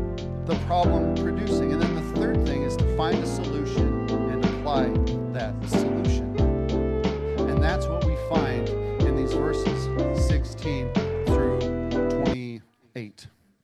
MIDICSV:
0, 0, Header, 1, 5, 480
1, 0, Start_track
1, 0, Tempo, 652174
1, 861, Time_signature, 4, 2, 24, 8
1, 9080, End_track
2, 0, Start_track
2, 0, Title_t, "Alto saxophone"
2, 0, Program_c, 0, 65
2, 0, Note_on_c, 0, 65, 91
2, 149, Note_off_c, 0, 65, 0
2, 870, Note_on_c, 0, 67, 103
2, 1593, Note_on_c, 0, 69, 86
2, 1604, Note_off_c, 0, 67, 0
2, 1788, Note_on_c, 0, 70, 76
2, 1799, Note_off_c, 0, 69, 0
2, 1831, Note_on_c, 0, 71, 102
2, 1842, Note_off_c, 0, 70, 0
2, 2026, Note_off_c, 0, 71, 0
2, 2026, Note_on_c, 0, 71, 71
2, 2071, Note_on_c, 0, 69, 99
2, 2082, Note_off_c, 0, 71, 0
2, 2307, Note_on_c, 0, 68, 94
2, 2318, Note_off_c, 0, 69, 0
2, 2546, Note_on_c, 0, 67, 96
2, 2558, Note_off_c, 0, 68, 0
2, 3984, Note_off_c, 0, 67, 0
2, 4668, Note_on_c, 0, 68, 77
2, 4722, Note_on_c, 0, 69, 109
2, 4733, Note_off_c, 0, 68, 0
2, 5436, Note_on_c, 0, 74, 107
2, 5447, Note_off_c, 0, 69, 0
2, 5918, Note_on_c, 0, 72, 96
2, 5929, Note_off_c, 0, 74, 0
2, 6149, Note_off_c, 0, 72, 0
2, 6162, Note_on_c, 0, 70, 104
2, 6402, Note_on_c, 0, 68, 93
2, 6413, Note_off_c, 0, 70, 0
2, 6639, Note_on_c, 0, 67, 96
2, 6650, Note_off_c, 0, 68, 0
2, 7356, Note_on_c, 0, 72, 93
2, 7367, Note_off_c, 0, 67, 0
2, 7638, Note_off_c, 0, 72, 0
2, 7835, Note_on_c, 0, 71, 91
2, 8079, Note_on_c, 0, 69, 94
2, 8090, Note_off_c, 0, 71, 0
2, 8310, Note_off_c, 0, 69, 0
2, 8316, Note_on_c, 0, 67, 87
2, 8547, Note_on_c, 0, 64, 97
2, 8558, Note_off_c, 0, 67, 0
2, 9080, Note_off_c, 0, 64, 0
2, 9080, End_track
3, 0, Start_track
3, 0, Title_t, "Upright piano"
3, 0, Program_c, 1, 0
3, 0, Note_on_c, 1, 53, 85
3, 0, Note_on_c, 1, 57, 72
3, 0, Note_on_c, 1, 60, 79
3, 0, Note_on_c, 1, 62, 79
3, 0, Note_on_c, 1, 67, 85
3, 489, Note_off_c, 1, 53, 0
3, 493, Note_off_c, 1, 57, 0
3, 496, Note_off_c, 1, 60, 0
3, 500, Note_off_c, 1, 62, 0
3, 503, Note_off_c, 1, 67, 0
3, 612, Note_on_c, 1, 52, 88
3, 621, Note_on_c, 1, 55, 82
3, 626, Note_on_c, 1, 59, 87
3, 633, Note_on_c, 1, 62, 88
3, 641, Note_on_c, 1, 64, 105
3, 1039, Note_off_c, 1, 52, 0
3, 1044, Note_off_c, 1, 55, 0
3, 1046, Note_off_c, 1, 59, 0
3, 1050, Note_off_c, 1, 62, 0
3, 1053, Note_off_c, 1, 64, 0
3, 1091, Note_on_c, 1, 52, 62
3, 1098, Note_on_c, 1, 55, 62
3, 1104, Note_on_c, 1, 59, 60
3, 1110, Note_on_c, 1, 62, 66
3, 1117, Note_on_c, 1, 64, 71
3, 1518, Note_off_c, 1, 52, 0
3, 1522, Note_off_c, 1, 55, 0
3, 1525, Note_off_c, 1, 59, 0
3, 1528, Note_off_c, 1, 62, 0
3, 1532, Note_off_c, 1, 64, 0
3, 1570, Note_on_c, 1, 52, 69
3, 1576, Note_on_c, 1, 55, 66
3, 1584, Note_on_c, 1, 59, 64
3, 1590, Note_on_c, 1, 62, 65
3, 1596, Note_on_c, 1, 64, 76
3, 2283, Note_on_c, 1, 56, 71
3, 2292, Note_on_c, 1, 58, 67
3, 2295, Note_off_c, 1, 52, 0
3, 2297, Note_on_c, 1, 60, 69
3, 2299, Note_off_c, 1, 55, 0
3, 2303, Note_off_c, 1, 59, 0
3, 2305, Note_on_c, 1, 61, 62
3, 2306, Note_off_c, 1, 62, 0
3, 2309, Note_off_c, 1, 64, 0
3, 2311, Note_on_c, 1, 65, 82
3, 2715, Note_off_c, 1, 56, 0
3, 2719, Note_off_c, 1, 58, 0
3, 2721, Note_off_c, 1, 60, 0
3, 2725, Note_off_c, 1, 61, 0
3, 2729, Note_off_c, 1, 65, 0
3, 2760, Note_on_c, 1, 57, 75
3, 2769, Note_on_c, 1, 59, 65
3, 2777, Note_on_c, 1, 60, 66
3, 2782, Note_on_c, 1, 64, 67
3, 2790, Note_on_c, 1, 67, 79
3, 2982, Note_off_c, 1, 57, 0
3, 2987, Note_off_c, 1, 59, 0
3, 2990, Note_off_c, 1, 60, 0
3, 2993, Note_off_c, 1, 64, 0
3, 2997, Note_off_c, 1, 67, 0
3, 3005, Note_on_c, 1, 57, 68
3, 3012, Note_on_c, 1, 59, 63
3, 3020, Note_on_c, 1, 60, 60
3, 3027, Note_on_c, 1, 64, 59
3, 3035, Note_on_c, 1, 67, 70
3, 3436, Note_off_c, 1, 57, 0
3, 3439, Note_off_c, 1, 59, 0
3, 3443, Note_off_c, 1, 60, 0
3, 3447, Note_off_c, 1, 64, 0
3, 3450, Note_off_c, 1, 67, 0
3, 3482, Note_on_c, 1, 57, 80
3, 3488, Note_on_c, 1, 59, 75
3, 3495, Note_on_c, 1, 60, 78
3, 3501, Note_on_c, 1, 64, 75
3, 3508, Note_on_c, 1, 69, 91
3, 4194, Note_off_c, 1, 57, 0
3, 4204, Note_off_c, 1, 59, 0
3, 4205, Note_on_c, 1, 57, 77
3, 4215, Note_on_c, 1, 59, 78
3, 4218, Note_off_c, 1, 60, 0
3, 4220, Note_on_c, 1, 62, 77
3, 4221, Note_off_c, 1, 64, 0
3, 4224, Note_off_c, 1, 69, 0
3, 4228, Note_on_c, 1, 65, 70
3, 4234, Note_on_c, 1, 67, 86
3, 4635, Note_off_c, 1, 57, 0
3, 4640, Note_off_c, 1, 59, 0
3, 4643, Note_off_c, 1, 62, 0
3, 4647, Note_off_c, 1, 65, 0
3, 4650, Note_off_c, 1, 67, 0
3, 4684, Note_on_c, 1, 57, 72
3, 4693, Note_on_c, 1, 60, 64
3, 4699, Note_on_c, 1, 62, 70
3, 4705, Note_on_c, 1, 64, 67
3, 4713, Note_on_c, 1, 67, 78
3, 4904, Note_off_c, 1, 57, 0
3, 4908, Note_off_c, 1, 60, 0
3, 4911, Note_off_c, 1, 62, 0
3, 4914, Note_off_c, 1, 64, 0
3, 4918, Note_off_c, 1, 67, 0
3, 4926, Note_on_c, 1, 57, 65
3, 4933, Note_on_c, 1, 60, 60
3, 4941, Note_on_c, 1, 62, 64
3, 4948, Note_on_c, 1, 64, 61
3, 4956, Note_on_c, 1, 67, 72
3, 5356, Note_off_c, 1, 57, 0
3, 5360, Note_off_c, 1, 60, 0
3, 5364, Note_off_c, 1, 62, 0
3, 5367, Note_off_c, 1, 64, 0
3, 5371, Note_off_c, 1, 67, 0
3, 5407, Note_on_c, 1, 57, 66
3, 5415, Note_on_c, 1, 60, 67
3, 5424, Note_on_c, 1, 62, 62
3, 5430, Note_on_c, 1, 64, 59
3, 5436, Note_on_c, 1, 67, 79
3, 6126, Note_off_c, 1, 60, 0
3, 6132, Note_on_c, 1, 58, 69
3, 6134, Note_off_c, 1, 57, 0
3, 6137, Note_on_c, 1, 60, 64
3, 6142, Note_off_c, 1, 62, 0
3, 6144, Note_on_c, 1, 63, 62
3, 6146, Note_off_c, 1, 64, 0
3, 6149, Note_off_c, 1, 67, 0
3, 6153, Note_on_c, 1, 66, 64
3, 6160, Note_on_c, 1, 68, 78
3, 6559, Note_off_c, 1, 58, 0
3, 6562, Note_off_c, 1, 60, 0
3, 6565, Note_off_c, 1, 63, 0
3, 6570, Note_off_c, 1, 66, 0
3, 6573, Note_off_c, 1, 68, 0
3, 6611, Note_on_c, 1, 60, 72
3, 6619, Note_on_c, 1, 62, 66
3, 6627, Note_on_c, 1, 64, 71
3, 6635, Note_on_c, 1, 65, 68
3, 6642, Note_on_c, 1, 69, 77
3, 6827, Note_off_c, 1, 60, 0
3, 6831, Note_off_c, 1, 62, 0
3, 6835, Note_off_c, 1, 64, 0
3, 6839, Note_off_c, 1, 65, 0
3, 6843, Note_off_c, 1, 69, 0
3, 6851, Note_on_c, 1, 60, 63
3, 6857, Note_on_c, 1, 62, 58
3, 6865, Note_on_c, 1, 64, 64
3, 6872, Note_on_c, 1, 65, 61
3, 6882, Note_on_c, 1, 69, 75
3, 7279, Note_off_c, 1, 60, 0
3, 7282, Note_off_c, 1, 62, 0
3, 7286, Note_off_c, 1, 64, 0
3, 7289, Note_off_c, 1, 65, 0
3, 7294, Note_off_c, 1, 69, 0
3, 7329, Note_on_c, 1, 60, 68
3, 7338, Note_on_c, 1, 62, 64
3, 7347, Note_on_c, 1, 64, 64
3, 7352, Note_on_c, 1, 65, 66
3, 7360, Note_on_c, 1, 74, 72
3, 8171, Note_off_c, 1, 60, 0
3, 8175, Note_off_c, 1, 62, 0
3, 8179, Note_off_c, 1, 64, 0
3, 8182, Note_off_c, 1, 65, 0
3, 8186, Note_off_c, 1, 74, 0
3, 8289, Note_on_c, 1, 59, 79
3, 8296, Note_on_c, 1, 62, 73
3, 8304, Note_on_c, 1, 64, 72
3, 8309, Note_on_c, 1, 67, 70
3, 8317, Note_on_c, 1, 71, 88
3, 8717, Note_off_c, 1, 59, 0
3, 8721, Note_off_c, 1, 62, 0
3, 8725, Note_off_c, 1, 64, 0
3, 8728, Note_off_c, 1, 67, 0
3, 8732, Note_off_c, 1, 71, 0
3, 8768, Note_on_c, 1, 59, 73
3, 8773, Note_on_c, 1, 62, 64
3, 8783, Note_on_c, 1, 64, 59
3, 8789, Note_on_c, 1, 67, 60
3, 8796, Note_on_c, 1, 71, 76
3, 9080, Note_off_c, 1, 59, 0
3, 9080, Note_off_c, 1, 62, 0
3, 9080, Note_off_c, 1, 64, 0
3, 9080, Note_off_c, 1, 67, 0
3, 9080, Note_off_c, 1, 71, 0
3, 9080, End_track
4, 0, Start_track
4, 0, Title_t, "Upright bass"
4, 0, Program_c, 2, 32
4, 0, Note_on_c, 2, 31, 89
4, 129, Note_off_c, 2, 31, 0
4, 144, Note_on_c, 2, 29, 85
4, 371, Note_off_c, 2, 29, 0
4, 382, Note_on_c, 2, 29, 96
4, 610, Note_off_c, 2, 29, 0
4, 619, Note_on_c, 2, 28, 91
4, 1340, Note_off_c, 2, 28, 0
4, 1340, Note_on_c, 2, 33, 85
4, 1797, Note_off_c, 2, 33, 0
4, 1819, Note_on_c, 2, 31, 86
4, 2048, Note_off_c, 2, 31, 0
4, 2060, Note_on_c, 2, 35, 90
4, 2289, Note_off_c, 2, 35, 0
4, 2298, Note_on_c, 2, 34, 102
4, 2755, Note_off_c, 2, 34, 0
4, 2780, Note_on_c, 2, 33, 83
4, 3236, Note_off_c, 2, 33, 0
4, 3260, Note_on_c, 2, 31, 91
4, 3717, Note_off_c, 2, 31, 0
4, 3741, Note_on_c, 2, 35, 84
4, 3969, Note_off_c, 2, 35, 0
4, 3983, Note_on_c, 2, 33, 80
4, 4210, Note_off_c, 2, 33, 0
4, 4224, Note_on_c, 2, 31, 90
4, 4678, Note_off_c, 2, 31, 0
4, 4700, Note_on_c, 2, 36, 93
4, 5156, Note_off_c, 2, 36, 0
4, 5182, Note_on_c, 2, 38, 100
4, 5663, Note_off_c, 2, 38, 0
4, 5663, Note_on_c, 2, 36, 85
4, 5890, Note_off_c, 2, 36, 0
4, 5904, Note_on_c, 2, 33, 77
4, 6131, Note_off_c, 2, 33, 0
4, 6145, Note_on_c, 2, 32, 101
4, 6599, Note_off_c, 2, 32, 0
4, 6625, Note_on_c, 2, 31, 89
4, 7079, Note_off_c, 2, 31, 0
4, 7108, Note_on_c, 2, 36, 90
4, 7561, Note_off_c, 2, 36, 0
4, 7583, Note_on_c, 2, 33, 80
4, 7810, Note_off_c, 2, 33, 0
4, 7822, Note_on_c, 2, 29, 81
4, 8050, Note_off_c, 2, 29, 0
4, 8063, Note_on_c, 2, 29, 92
4, 8290, Note_off_c, 2, 29, 0
4, 8302, Note_on_c, 2, 28, 91
4, 8992, Note_off_c, 2, 28, 0
4, 9019, Note_on_c, 2, 36, 97
4, 9080, Note_off_c, 2, 36, 0
4, 9080, End_track
5, 0, Start_track
5, 0, Title_t, "Drums"
5, 131, Note_on_c, 9, 42, 68
5, 205, Note_off_c, 9, 42, 0
5, 374, Note_on_c, 9, 42, 65
5, 384, Note_on_c, 9, 38, 98
5, 448, Note_off_c, 9, 42, 0
5, 458, Note_off_c, 9, 38, 0
5, 607, Note_on_c, 9, 42, 70
5, 619, Note_on_c, 9, 36, 101
5, 681, Note_off_c, 9, 42, 0
5, 692, Note_off_c, 9, 36, 0
5, 857, Note_on_c, 9, 42, 80
5, 930, Note_off_c, 9, 42, 0
5, 1082, Note_on_c, 9, 42, 76
5, 1155, Note_off_c, 9, 42, 0
5, 1335, Note_on_c, 9, 42, 90
5, 1344, Note_on_c, 9, 38, 110
5, 1409, Note_off_c, 9, 42, 0
5, 1418, Note_off_c, 9, 38, 0
5, 1587, Note_on_c, 9, 42, 50
5, 1661, Note_off_c, 9, 42, 0
5, 1726, Note_on_c, 9, 36, 85
5, 1800, Note_off_c, 9, 36, 0
5, 1812, Note_on_c, 9, 42, 99
5, 1886, Note_off_c, 9, 42, 0
5, 2051, Note_on_c, 9, 42, 71
5, 2060, Note_on_c, 9, 36, 83
5, 2125, Note_off_c, 9, 42, 0
5, 2133, Note_off_c, 9, 36, 0
5, 2297, Note_on_c, 9, 42, 71
5, 2307, Note_on_c, 9, 38, 97
5, 2371, Note_off_c, 9, 42, 0
5, 2380, Note_off_c, 9, 38, 0
5, 2532, Note_on_c, 9, 42, 75
5, 2606, Note_off_c, 9, 42, 0
5, 2778, Note_on_c, 9, 36, 104
5, 2779, Note_on_c, 9, 42, 82
5, 2851, Note_off_c, 9, 36, 0
5, 2853, Note_off_c, 9, 42, 0
5, 3005, Note_on_c, 9, 42, 80
5, 3079, Note_off_c, 9, 42, 0
5, 3259, Note_on_c, 9, 42, 90
5, 3268, Note_on_c, 9, 38, 110
5, 3333, Note_off_c, 9, 42, 0
5, 3342, Note_off_c, 9, 38, 0
5, 3506, Note_on_c, 9, 42, 54
5, 3580, Note_off_c, 9, 42, 0
5, 3646, Note_on_c, 9, 36, 91
5, 3719, Note_off_c, 9, 36, 0
5, 3733, Note_on_c, 9, 42, 100
5, 3806, Note_off_c, 9, 42, 0
5, 3970, Note_on_c, 9, 42, 67
5, 4044, Note_off_c, 9, 42, 0
5, 4134, Note_on_c, 9, 38, 34
5, 4208, Note_off_c, 9, 38, 0
5, 4216, Note_on_c, 9, 42, 71
5, 4226, Note_on_c, 9, 38, 102
5, 4290, Note_off_c, 9, 42, 0
5, 4299, Note_off_c, 9, 38, 0
5, 4449, Note_on_c, 9, 42, 72
5, 4459, Note_on_c, 9, 36, 97
5, 4522, Note_off_c, 9, 42, 0
5, 4533, Note_off_c, 9, 36, 0
5, 4697, Note_on_c, 9, 42, 77
5, 4698, Note_on_c, 9, 36, 103
5, 4771, Note_off_c, 9, 42, 0
5, 4772, Note_off_c, 9, 36, 0
5, 4925, Note_on_c, 9, 42, 77
5, 4999, Note_off_c, 9, 42, 0
5, 5180, Note_on_c, 9, 42, 100
5, 5189, Note_on_c, 9, 38, 107
5, 5253, Note_off_c, 9, 42, 0
5, 5262, Note_off_c, 9, 38, 0
5, 5431, Note_on_c, 9, 42, 56
5, 5505, Note_off_c, 9, 42, 0
5, 5570, Note_on_c, 9, 36, 92
5, 5644, Note_off_c, 9, 36, 0
5, 5659, Note_on_c, 9, 42, 95
5, 5732, Note_off_c, 9, 42, 0
5, 5898, Note_on_c, 9, 42, 63
5, 5904, Note_on_c, 9, 36, 88
5, 5971, Note_off_c, 9, 42, 0
5, 5977, Note_off_c, 9, 36, 0
5, 6143, Note_on_c, 9, 42, 67
5, 6153, Note_on_c, 9, 38, 98
5, 6217, Note_off_c, 9, 42, 0
5, 6227, Note_off_c, 9, 38, 0
5, 6377, Note_on_c, 9, 42, 68
5, 6451, Note_off_c, 9, 42, 0
5, 6623, Note_on_c, 9, 36, 109
5, 6625, Note_on_c, 9, 42, 81
5, 6697, Note_off_c, 9, 36, 0
5, 6698, Note_off_c, 9, 42, 0
5, 6852, Note_on_c, 9, 42, 81
5, 6926, Note_off_c, 9, 42, 0
5, 7104, Note_on_c, 9, 42, 92
5, 7113, Note_on_c, 9, 38, 118
5, 7178, Note_off_c, 9, 42, 0
5, 7187, Note_off_c, 9, 38, 0
5, 7352, Note_on_c, 9, 42, 52
5, 7425, Note_off_c, 9, 42, 0
5, 7490, Note_on_c, 9, 36, 88
5, 7564, Note_off_c, 9, 36, 0
5, 7578, Note_on_c, 9, 42, 97
5, 7581, Note_on_c, 9, 36, 84
5, 7652, Note_off_c, 9, 42, 0
5, 7655, Note_off_c, 9, 36, 0
5, 7817, Note_on_c, 9, 42, 68
5, 7891, Note_off_c, 9, 42, 0
5, 8059, Note_on_c, 9, 42, 65
5, 8068, Note_on_c, 9, 38, 94
5, 8132, Note_off_c, 9, 42, 0
5, 8142, Note_off_c, 9, 38, 0
5, 8294, Note_on_c, 9, 42, 71
5, 8302, Note_on_c, 9, 36, 103
5, 8368, Note_off_c, 9, 42, 0
5, 8375, Note_off_c, 9, 36, 0
5, 8543, Note_on_c, 9, 42, 82
5, 8617, Note_off_c, 9, 42, 0
5, 8768, Note_on_c, 9, 42, 82
5, 8842, Note_off_c, 9, 42, 0
5, 9021, Note_on_c, 9, 42, 89
5, 9030, Note_on_c, 9, 38, 107
5, 9080, Note_off_c, 9, 38, 0
5, 9080, Note_off_c, 9, 42, 0
5, 9080, End_track
0, 0, End_of_file